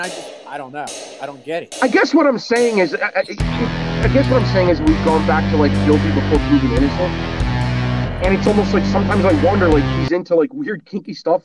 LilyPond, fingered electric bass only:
\new Staff \with { instrumentName = "Fingered electric bass" } { \clef bass \time 4/4 \key e \minor \tempo 4 = 71 r1 | e,,8. b,,8. e,,16 g,,4.~ g,,16 c,8 | e,,8. b,,8. e,,16 g,,4.~ g,,16 c,8 | }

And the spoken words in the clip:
I just, I don't know. I don't get it. I guess what I'm saying is, I, I, it, I guess what I'm saying is we've gone back to like guilty before proven innocent. And it's almost like sometimes I wonder, like he's into like weird kinky stuff.